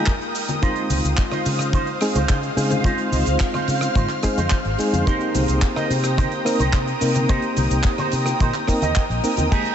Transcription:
Already playing: D#4 G4 G#4 A#4 G5 D#6
0.06 kick, clap, closed hi-hat, cabasa
0.21 closed hi-hat
0.35 muted clean electric guitar stroke, open hi-hat, cabasa
0.48 closed hi-hat, high bongo, high conga, cabasa
0.61 G#3 C4 D#4 F4 C5 F5, kick, closed hi-hat, cabasa
0.76 closed hi-hat
0.90 C#2, open hi-hat, high bongo, high conga, cabasa
1.04 C#2, closed hi-hat, cabasa
1.17 kick, clap, closed hi-hat, cabasa
1.32 D#4 F4 C5, cross-stick, closed hi-hat, high conga
1.46 C#3, open hi-hat, cabasa
1.59 muted clean electric guitar stroke, cross-stick, closed hi-hat, cabasa
1.73 D#4 F4 C5, kick, closed hi-hat, high conga, cabasa
1.87 closed hi-hat
2.01 G#3 C4 D#4 G#4, muted clean electric guitar stroke, cross-stick, open hi-hat, cabasa
2.15 C#2 D#4 F4 C5, closed hi-hat, high conga, cabasa
2.29 C#3, kick, clap, closed hi-hat, cabasa
2.43 closed hi-hat
2.56 C#3 G#3 C4 D#4 G#4, muted clean electric guitar stroke, open hi-hat, cabasa
2.70 closed hi-hat, high conga, low conga, cabasa
2.84 G#3 C4 D#4 F4 C5 F6, kick, closed hi-hat, cabasa
2.98 closed hi-hat
3.12 C#2, open hi-hat, high bongo, high conga, cabasa
3.26 C#2, closed hi-hat, cabasa
3.40 kick, clap, closed hi-hat, cabasa
3.54 D#4 F4 C5, cross-stick, closed hi-hat, high conga, low conga
3.68 C#3, open hi-hat, cabasa
3.81 muted clean electric guitar stroke, cross-stick, closed hi-hat, high bongo, cabasa
3.95 G#2 D#4 F4 C5, kick, closed hi-hat, high conga, cabasa
4.09 clap, closed hi-hat
4.23 G#3 C4 D#4 G#4, muted clean electric guitar stroke, kick, cross-stick, open hi-hat, high bongo, cabasa
4.37 F2 D#4 F4 C5, closed hi-hat, high conga, cabasa
4.50 kick, clap, closed hi-hat, cabasa
4.65 G#1, closed hi-hat
4.79 G#3 C4 D#4 G#4, muted clean electric guitar stroke, open hi-hat, cabasa
4.93 F2, closed hi-hat, high bongo, high conga, cabasa
5.06 A#3 C4 D#4 G4 A#4 C5 G5 A#5 D#6, kick, closed hi-hat, cabasa
5.21 closed hi-hat
5.35 C2, open hi-hat, high bongo, high conga, cabasa
5.48 C2, closed hi-hat, cabasa
5.62 kick, clap, closed hi-hat, cabasa
5.76 D#4 A#4 D#5, cross-stick, closed hi-hat, high conga
5.90 C3, open hi-hat, cabasa
6.04 muted clean electric guitar stroke, cross-stick, closed hi-hat, cabasa
6.17 D#4 A#4 C5, kick, closed hi-hat, high conga, cabasa
6.32 closed hi-hat
6.45 A#3 C4 D#4 A#4, muted clean electric guitar stroke, cross-stick, open hi-hat, cabasa
6.59 C2 D#4 A#4 C5, closed hi-hat, high conga, cabasa
6.73 C3, kick, clap, closed hi-hat, cabasa
6.87 closed hi-hat
7.01 C3 A#3 C4 D#4 A#4, muted clean electric guitar stroke, open hi-hat, cabasa
7.15 closed hi-hat, high conga, low conga, cabasa
7.28 A#3 C4 D#4 G4 A#4 C5, kick, closed hi-hat, cabasa
7.42 closed hi-hat
7.57 C2, open hi-hat, high bongo, high conga, cabasa
7.71 C2, closed hi-hat, cabasa
7.83 kick, clap, closed hi-hat, cabasa
7.98 D#4 A#4 C5, cross-stick, closed hi-hat, high conga, low conga
8.12 C3, open hi-hat, cabasa
8.26 muted clean electric guitar stroke, cross-stick, closed hi-hat, high bongo, cabasa
8.40 A#2 D#4 A#4 C5, kick, closed hi-hat, high conga, cabasa
8.54 clap, closed hi-hat
8.67 A#3 C4 D#4 A#4, muted clean electric guitar stroke, kick, cross-stick, open hi-hat, high bongo, cabasa
8.82 D#2 D#4 A#4 D#5, closed hi-hat, high conga, cabasa
8.95 kick, clap, closed hi-hat, cabasa
9.10 A#1, closed hi-hat
9.23 A#3 C4 D#4 A#4, muted clean electric guitar stroke, open hi-hat, cabasa
9.37 D#2, closed hi-hat, high bongo, high conga, cabasa
9.51 G#3 A#3 D#4 G4 G#4 A#4 G5, kick, closed hi-hat, crash, cabasa
9.65 closed hi-hat

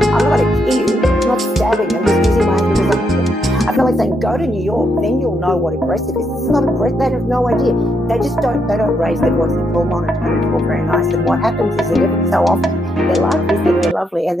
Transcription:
Already playing: G#1 G#3 A#3 C4 D#4 F4 G#4 A#4
0.01 G#4, high conga, low conga, shaker
0.20 cross-stick, closed hi-hat, shaker
0.37 shaker
0.54 kick
0.71 shaker
0.87 closed hi-hat, high conga, shaker
1.02 F2 F3 G#3 D#4 F4 C5 G5, kick, shaker
1.06 G4 C5
1.22 closed hi-hat
1.39 shaker
1.56 kick, closed hi-hat, low conga, shaker
1.73 cross-stick, shaker
1.90 closed hi-hat, high conga
2.03 F2 G#3 D#4 F4 A#4
2.07 A#4 G5, shaker
2.24 kick, closed hi-hat, shaker
2.40 G#4, shaker
2.58 closed hi-hat
2.75 C2, high conga, shaker
2.92 cross-stick, closed hi-hat, shaker
3.09 F2, shaker
3.26 closed hi-hat
3.43 C2, shaker
3.60 closed hi-hat, high conga, shaker
3.74 D#2 D#3 A#3 C4 D#4 F4 G4, closed hi-hat
3.78 G4 C5
4.12 low woodblock
4.29 closed hi-hat
4.46 closed hi-hat
4.76 A#3 D#4 F4
4.81 G4 A#4
4.97 closed hi-hat, low woodblock
5.14 closed hi-hat
5.48 G4
5.65 closed hi-hat
5.82 C4, closed hi-hat, low woodblock
6.16 A#4
6.33 closed hi-hat
6.47 A#1 G#3 A#3 D4 F4, closed hi-hat
6.51 G#4 C5
6.67 low woodblock
7.02 closed hi-hat
7.18 closed hi-hat
7.49 A#3 D4 F4, low woodblock
7.54 G#4 A#4
7.70 closed hi-hat
7.87 closed hi-hat
8.20 G#4
8.38 closed hi-hat, low woodblock
8.54 D4, closed hi-hat
8.89 A#4
9.06 closed hi-hat
9.19 G#1 A#3 C4 D#4 F4, closed hi-hat, low woodblock
9.24 G#4 C5
9.74 closed hi-hat
9.91 closed hi-hat
10.08 low woodblock
10.22 A#3 D#4 F4
10.26 G#4 A#4
10.43 closed hi-hat
10.59 closed hi-hat
10.93 F4, low woodblock
11.11 closed hi-hat
11.27 C4, closed hi-hat
11.61 G#4
11.79 closed hi-hat, low woodblock
11.92 F2 F3 G#3 C4 D#4 F4 G4, closed hi-hat
11.97 G4 C5
12.47 closed hi-hat
12.64 closed hi-hat, low woodblock
12.96 G#3 D#4 F4 G4 A#4
13.15 closed hi-hat
13.31 closed hi-hat
13.49 low woodblock
13.64 G#3 D#4 F4 G4 C5
13.81 G#3 D#4 F4 G4 D5, closed hi-hat

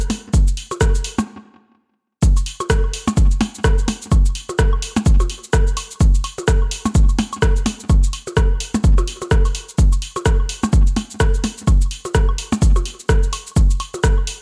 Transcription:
0.00 shaker
0.10 open hi-hat, percussion blips
0.34 kick, shaker
0.48 shaker
0.57 open hi-hat
0.71 percussion blips, high woodblock, shaker
0.81 kick, cross-stick, shaker
0.95 shaker
1.04 open hi-hat
1.18 percussion blips, high woodblock, shaker
2.23 kick, shaker
2.37 high woodblock, shaker
2.46 open hi-hat
2.60 percussion blips, high woodblock, shaker
2.70 kick, cross-stick, shaker
2.84 high woodblock
2.93 open hi-hat
3.08 percussion blips, high woodblock, shaker
3.17 kick, shaker
3.31 shaker
3.41 open hi-hat, percussion blips, high woodblock
3.55 shaker
3.64 kick, cross-stick, high woodblock, shaker
3.78 shaker
3.88 open hi-hat, percussion blips, high woodblock
4.02 shaker
4.12 kick, high woodblock, shaker
4.26 shaker
4.35 open hi-hat
4.49 percussion blips, high woodblock, shaker
4.59 kick, cross-stick, shaker
4.73 high woodblock
4.82 open hi-hat
4.96 percussion blips, high woodblock, shaker
5.06 kick, shaker
5.20 percussion blips, high woodblock, shaker
5.30 open hi-hat
5.44 shaker
5.53 kick, cross-stick, high woodblock, shaker
5.67 shaker
5.77 open hi-hat, high woodblock
5.91 shaker
6.00 kick, high woodblock, shaker
6.15 shaker
6.24 open hi-hat, high woodblock
6.38 percussion blips, shaker
6.48 kick, cross-stick, shaker
6.62 high woodblock
6.71 open hi-hat
6.85 percussion blips, high woodblock, shaker
6.95 kick, shaker
7.09 high woodblock, shaker
7.19 open hi-hat, percussion blips
7.33 high woodblock, shaker
7.42 kick, cross-stick, shaker
7.56 shaker
7.66 open hi-hat, percussion blips, high woodblock
7.80 shaker
7.89 kick, high woodblock, shaker
8.04 shaker
8.13 open hi-hat, high woodblock
8.27 percussion blips, shaker
8.37 kick, cross-stick, high woodblock, shaker
8.60 open hi-hat
8.74 percussion blips, high woodblock, shaker
8.84 kick, shaker
8.98 percussion blips, high woodblock, shaker
9.08 open hi-hat
9.22 percussion blips, high woodblock, shaker
9.31 kick, cross-stick, shaker
9.45 open hi-hat, high woodblock, shaker
9.55 open hi-hat
9.69 shaker
9.78 kick, shaker
9.92 high woodblock, shaker
10.02 open hi-hat
10.16 percussion blips, high woodblock, shaker
10.26 kick, cross-stick, shaker
10.40 high woodblock
10.49 open hi-hat
10.63 percussion blips, high woodblock, shaker
10.73 kick, shaker
10.87 shaker
10.96 open hi-hat, percussion blips, high woodblock
11.10 shaker
11.20 kick, cross-stick, high woodblock, shaker
11.34 shaker
11.44 open hi-hat, percussion blips, high woodblock
11.58 shaker
11.67 kick, high woodblock, shaker
11.81 shaker
11.91 open hi-hat
12.05 percussion blips, high woodblock, shaker
12.15 kick, cross-stick, shaker
12.29 high woodblock
12.38 open hi-hat
12.52 percussion blips, high woodblock, shaker
12.62 kick, shaker
12.76 percussion blips, high woodblock, shaker
12.86 open hi-hat
13.00 shaker
13.09 kick, cross-stick, high woodblock, shaker
13.23 shaker
13.33 open hi-hat, high woodblock
13.47 shaker
13.56 kick, high woodblock, shaker
13.70 shaker
13.80 open hi-hat, high woodblock
13.94 percussion blips, shaker
14.04 kick, cross-stick, shaker
14.18 high woodblock
14.27 open hi-hat

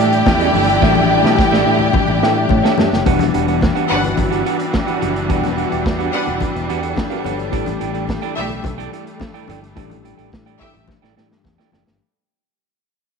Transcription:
Already playing: E3 G3 A3 D4 E4 G4 D5 G5
0.00 A2 G4 A4 E5
0.12 muted clean electric guitar stroke, closed hi-hat
0.26 E2, muted clean electric guitar stroke, kick, snare, high conga
0.40 D4 G4 A4 E5, closed hi-hat, muted conga
0.53 G1 D4 G4 A4 E5, open hi-hat, high conga
0.69 muted clean electric guitar stroke, closed hi-hat
0.80 A1 E3 G3 A3 D4 F#4 G4 A4 E5, kick, snare
0.90 G4
0.95 high conga
1.10 D4 G4 A4 E5
1.24 B1 D4 G4 A4 E5, snare
1.37 kick, snare, high conga
1.51 A1 D4 G4 A4 E5, snare, muted conga
1.66 A2 D4 G4 A4 E5
1.79 muted clean electric guitar stroke, low conga
1.93 kick, high conga, low conga
2.08 A1, muted clean electric guitar stroke, muted conga
2.22 A2 D4 G4 A4 E5 G5, snare
2.35 E5, muted clean electric guitar stroke
2.49 A2 C#5, muted clean electric guitar stroke, kick, muted conga, high conga
2.63 D4 G4 A4 E5, snare
2.77 G2 D4 G4 A4 D5 E5, snare, high conga
2.92 F#1, muted clean electric guitar stroke, snare
3.04 E1 E3 G3 B3 D4 F#4 G4 B4 F#5, kick, closed hi-hat, muted conga
3.19 snare, closed hi-hat, muted conga, high conga
3.34 E1 D4 G4 B4 F#5, closed hi-hat
3.48 D4 G4 B4 F#5, closed hi-hat
3.61 muted clean electric guitar stroke, kick, snare, muted conga
3.75 D4 G4 B4 F#5, closed hi-hat, muted conga
3.89 G1 D4 G4 B4 F#5, open hi-hat
4.04 closed hi-hat, low conga
4.17 G1, muted clean electric guitar stroke, kick, closed hi-hat, muted conga, high conga, low conga
4.31 D4 G4 B4 F#5, closed hi-hat
4.45 D4 G4 B4 F#5, closed hi-hat
4.59 muted clean electric guitar stroke, closed hi-hat
4.73 muted clean electric guitar stroke, kick, snare, muted conga, high conga
4.87 D4 G4 B4 F#5, closed hi-hat, muted conga
5.01 F#1 D4 G4 B4 F#5, closed hi-hat, high conga
5.16 closed hi-hat
5.28 E1 E3 G3 B3 D4 F#4 G4 B4 F#5, kick, closed hi-hat
5.44 snare, closed hi-hat, muted conga, high conga
5.57 D4 G4 B4 F#5, closed hi-hat
5.71 E1 D4 G4 B4 F#5, closed hi-hat
5.86 E2, kick, snare
5.99 D4 G4 B4 F#5, closed hi-hat, muted conga
6.13 D4 G4 B4 F#5, open hi-hat
6.27 E1, muted clean electric guitar stroke, closed hi-hat, low conga
6.41 muted clean electric guitar stroke, kick, closed hi-hat, muted conga, high conga, low conga
6.55 E1, muted clean electric guitar stroke, closed hi-hat
6.69 E2 D4 G4 B4 F#5, closed hi-hat
6.82 D4 F#4 G4 A4 B4 F#5, closed hi-hat
6.96 muted clean electric guitar stroke, kick, snare, high conga
7.10 D4 G4 B4 F#5, closed hi-hat, muted conga
7.24 G1 D4 G4 A4 B4 C#5 F#5, closed hi-hat, high conga
7.38 B4 D5, muted clean electric guitar stroke, closed hi-hat
7.50 A1 E3 G3 A3 D4 E4 G4 A4 D5 G5, kick, closed hi-hat, muted conga
7.55 A3
7.66 closed hi-hat, muted conga, high conga
7.80 A1 E4 A4 D5 G5, closed hi-hat
7.94 E4 A4 D5 G5, closed hi-hat
8.08 kick, snare, muted conga
8.22 E4 A4 D5 G5, closed hi-hat, muted conga
8.36 B1 A3 E4 G4 A4 D5 E5 G5, open hi-hat
8.49 muted clean electric guitar stroke, closed hi-hat, low conga
8.64 B1, muted clean electric guitar stroke, kick, closed hi-hat, muted conga, high conga, low conga
8.78 E4 A4 D5 G5, closed hi-hat, muted conga
8.93 E4 A4 D5 G5, closed hi-hat
9.07 muted clean electric guitar stroke, closed hi-hat
9.20 muted clean electric guitar stroke, kick, snare, high conga
9.34 E4 A4 D5 G5, closed hi-hat
9.48 G1 E4 A4 D5 G5, closed hi-hat, high conga
9.63 muted clean electric guitar stroke, closed hi-hat
9.75 A1 E3 G3 A3 D4 E4 G4 A4 D5 G5, kick, closed hi-hat, muted conga
9.90 closed hi-hat, high conga
10.04 E4 A4 D5 G5, closed hi-hat
10.18 A1 E4 A4 D5 G5, closed hi-hat
10.32 A2, kick, snare, muted conga
10.46 E4 A4 D5 G5, closed hi-hat
10.60 A3 E4 G4 A4 D5 E5 G5, kick, open hi-hat
10.74 A1, muted clean electric guitar stroke, closed hi-hat, low conga
10.87 muted clean electric guitar stroke, kick, snare, muted conga, high conga, low conga
11.02 A1 E4 A4 D5 G5, snare, muted conga
11.17 A2 E3 G3 A3 D4 E4 G4 A4 D5 G5, snare
11.31 G2, muted clean electric guitar stroke, snare
11.44 E2, muted clean electric guitar stroke, kick, snare, high conga
11.58 E4 A4 D5 G5, snare
11.72 F#1 E4 D5 G5, snare, high conga
11.86 G1, muted clean electric guitar stroke, snare

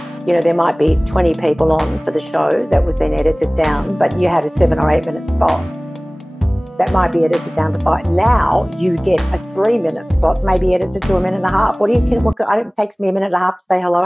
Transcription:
Already playing: D3 F3 A3 B3 D4
0.21 closed hi-hat
0.42 closed hi-hat
0.67 closed hi-hat
0.86 F1 C3 E3 G3 A3 E4, kick, closed hi-hat
1.13 C2, closed hi-hat
1.34 closed hi-hat
1.58 C2, closed hi-hat
1.80 C2 D4, clap, closed hi-hat
2.05 closed hi-hat
2.26 closed hi-hat
2.51 closed hi-hat
2.72 F1 C4, kick, closed hi-hat
2.97 closed hi-hat
3.18 closed hi-hat
3.43 C2, closed hi-hat
3.64 F1 C3 E3 G3 A3 D4, clap, closed hi-hat
3.90 closed hi-hat
4.11 G1, closed hi-hat
4.36 closed hi-hat
4.55 G1 D3 F3 A3 B3 E4, kick, closed hi-hat
4.82 D2, closed hi-hat
5.03 closed hi-hat
5.28 D2, closed hi-hat
5.49 F2 D4, clap, closed hi-hat
5.74 closed hi-hat
5.95 closed hi-hat
6.20 closed hi-hat
6.41 G2 B3, kick, closed hi-hat
6.67 closed hi-hat
6.87 B1 D3 F3 A3 B3, kick, clap, closed hi-hat
7.13 closed hi-hat
7.33 D4, clap, closed hi-hat
7.58 G2, closed hi-hat
7.79 D2, closed hi-hat
8.04 F2, closed hi-hat
8.24 F1 C3 E3 G3 A3 E4, kick, closed hi-hat
8.51 C2, closed hi-hat
8.72 closed hi-hat
8.97 C2, closed hi-hat
9.17 C2 D4, clap, closed hi-hat
9.44 closed hi-hat
9.65 closed hi-hat
9.89 closed hi-hat
10.10 F1 C4, kick, closed hi-hat
10.36 closed hi-hat
10.56 closed hi-hat
10.82 C2, closed hi-hat
11.02 F1 C3 E3 G3 A3 D4, clap, closed hi-hat
11.28 closed hi-hat
11.48 G1, closed hi-hat
11.74 closed hi-hat
11.93 G1 D3 F3 A3 B3 E4, kick, closed hi-hat
12.19 D2, closed hi-hat

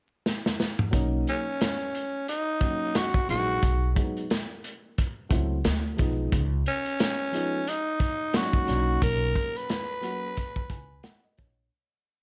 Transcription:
0.26 snare
0.46 snare
0.60 snare
0.79 mid tom
0.91 B1 F#3 A#3 C#4 D#4, kick, closed hi-hat
1.27 C#4, closed hi-hat
1.61 snare, closed hi-hat
1.95 closed hi-hat
2.28 D#4, closed hi-hat
2.60 F#3 A#3 C#4 D#4, kick, closed hi-hat
2.95 F#4, snare, closed hi-hat
3.14 kick
3.28 A#1 F#3 G#3 B3 D#4 F#4, snare, closed hi-hat
3.63 B1, kick, closed hi-hat
3.95 F#3 G#3 B3 D#4, kick, closed hi-hat
4.17 closed hi-hat
4.30 snare, closed hi-hat
4.64 closed hi-hat
4.98 kick, closed hi-hat
5.29 C#2 F#3 A3 C4 E4, kick, closed hi-hat
5.64 D2, snare, closed hi-hat
5.97 B1 F3 G#3 B3 D#4, kick, snare, closed hi-hat
6.32 C#2, kick, closed hi-hat
6.66 C#4, closed hi-hat
6.86 closed hi-hat
7.00 snare, closed hi-hat
7.32 F3 G#3 B3 D#4, closed hi-hat
7.67 D#4, closed hi-hat
8.00 kick, closed hi-hat
8.33 F#3 A#3 C#4 D4 F#4, snare, closed hi-hat
8.42 D#4
8.53 kick
8.66 B1 F#3 A#3 C#4 D4, snare, closed hi-hat
8.75 D#4
9.02 B1 A#4, kick, closed hi-hat
9.35 kick, closed hi-hat
9.56 B4, closed hi-hat
9.69 snare, closed hi-hat
10.01 F#3 A#3 C#4 F#4, closed hi-hat
10.37 kick, closed hi-hat
10.56 kick
10.70 C#2 G#5, kick, closed hi-hat
11.03 F#5, snare, closed hi-hat
11.24 D#5
11.37 A#1 C#5, kick, snare, closed hi-hat

